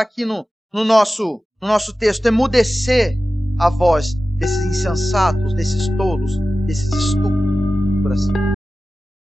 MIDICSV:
0, 0, Header, 1, 4, 480
1, 0, Start_track
1, 0, Key_signature, 1, "major"
1, 0, Tempo, 500000
1, 8204, End_track
2, 0, Start_track
2, 0, Title_t, "Synth bell"
2, 0, Program_c, 0, 98
2, 1617, Control_c, 0, 64, 127
2, 4254, Note_on_c, 0, 66, 51
2, 6648, Note_on_c, 0, 62, 47
2, 8018, Note_on_c, 0, 67, 65
2, 8204, Note_off_c, 0, 62, 0
2, 8204, Note_off_c, 0, 66, 0
2, 8204, Note_off_c, 0, 67, 0
2, 8204, End_track
3, 0, Start_track
3, 0, Title_t, "Ambient pad"
3, 0, Program_c, 1, 92
3, 1436, Note_on_c, 1, 59, 71
3, 1704, Note_on_c, 1, 62, 53
3, 3614, Note_on_c, 1, 55, 64
3, 4018, Note_on_c, 1, 74, 72
3, 8204, Note_off_c, 1, 55, 0
3, 8204, Note_off_c, 1, 59, 0
3, 8204, Note_off_c, 1, 62, 0
3, 8204, Note_off_c, 1, 74, 0
3, 8204, End_track
4, 0, Start_track
4, 0, Title_t, "Synth drone"
4, 0, Program_c, 2, 95
4, 1481, Note_on_c, 2, 43, 71
4, 1492, Note_on_c, 2, 31, 78
4, 8204, Note_off_c, 2, 31, 0
4, 8204, Note_off_c, 2, 43, 0
4, 8204, End_track
0, 0, End_of_file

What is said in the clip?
aqui no, no, nosso, no nosso texto, emudecer a voz desses insensatos, desses tolos, desses estúpidos, por assim.